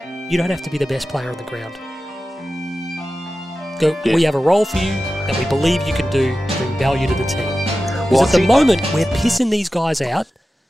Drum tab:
CC |--------|--------|x-------|--------|
HH |--------|--------|-xxxxxxx|xxxxxxxx|
SD |--------|--------|--o---o-|--o---o-|
BD |--------|--------|o---o---|o---o--o|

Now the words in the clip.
you don't have to be the best player on the ground. Go. Yeah. We have a role for you that we believe you can do to bring value to the team. Because Well, at the think I- moment we're pissing these guys out.